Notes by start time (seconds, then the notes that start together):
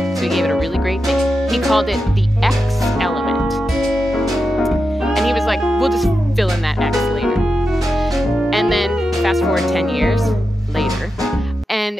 Already playing: F#2 C#4 E4
0.15 B3 D#4, snare
0.30 G#3 A#3 C#4 E4, snare
0.59 muted upright bass stroke, kick
0.73 C#2 G#3 B3 D#4 F4, brush sweep
1.04 C#4 F4, snare, ride
1.18 hi-hat pedal
1.47 B3 D#4, snare
1.62 C#4 F4, snare, hi-hat pedal
1.91 A#3 B3 D#4 G#4, kick, snare
2.06 G#1, brush sweep
2.36 G#3 B3
2.50 snare, hi-hat pedal
2.80 G#3 B3 D#4 F4, snare
2.95 C#2 A#3 C#4
3.24 G#3 A#3 C#4 D#4
3.39 F#1, brush sweep
3.68 C#4 E4, kick, ride
3.83 hi-hat pedal
4.13 G#3 A#3 C#4 E4
4.27 D#4 F#4, snare, hi-hat pedal
4.57 G#3 B3 D#4 F4
4.71 C#2, brush sweep
5.00 G#3 B3 D#4 F4 G#4
5.15 snare, hi-hat pedal
5.60 F4 G#4
6.03 G#1, brush sweep
6.48 snare, hi-hat pedal
6.77 G#3 B3 D#4 F4
6.93 G#4 B4, snare, hi-hat pedal
7.21 G#3 B3 D#4 F4 F#4 A#4, muted upright bass stroke
7.36 F1 F4 G#4, brush sweep
7.66 E4 F#4
7.81 D#4 G#4, snare, hi-hat pedal
8.10 C#4 F4, snare
8.24 A#1 G#3 A#3 D4 F4
8.54 F4 G#4
8.69 D#2 F#4 A#4, brush sweep
8.83 G#4 B4
8.97 F#4 A#4
9.12 A#4, snare, hi-hat pedal
9.16 F4
9.41 F#3 A#3 C#4 D#4 F4 F#4
9.56 C#4 F#4, snare, hi-hat pedal
9.85 D#4
9.89 B3
10.01 G#1 F#3 A#3 C4 D#4, brush sweep
10.75 F#3 A#3 C4 D#4
10.89 snare, hi-hat pedal
11.18 G#3 B3 D#4 G#4, muted upright bass stroke, snare
11.33 C#2, brush sweep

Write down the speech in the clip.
so he gave it a really great name. He called it the X element. And he was like, we'll just fill in that X later. And then fast forward 10 years later, and